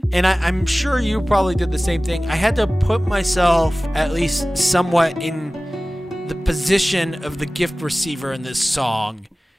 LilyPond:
<<
  \new Staff \with { instrumentName = "Nylon-string guitar" } { \time 4/4 \key b \minor \tempo 4 = 158 fis'8. g'16 fis'8 e'8 d'8 cis'8 d'8 cis'8 | fis'8. g'16 fis'8 e'8 r8 d'8 fis'4 | fis'8. g'16 fis'8 e'8 d'8 cis'8 d'8 cis'8 | fis'8. g'16 fis'8 e'8 r8 d'8 fis'4 |
fis'2. r4 | r1 | }
  \new Staff \with { instrumentName = "Analog synth pad" } { \clef bass \time 4/4 \key b \minor << { <fis fis'>1~ | <fis fis'>1~ | <fis fis'>1~ | <fis fis'>1 |
<d fis b fis'>1~ | <d fis b fis'>1 | } \\ { <d b>1~ | <d b>1 | <cis ais>1~ | <cis ais>1 |
r1 | r1 | } >> }
  \new Staff \with { instrumentName = "808-style bass" } { \clef bass \time 4/4 \key b \minor b,,4. b,,2~ b,,8 | b,,2~ b,,8 b,,8 fis,4 | fis,,4. fis,,2~ fis,,8 | r1 |
r1 | r1 | }
>>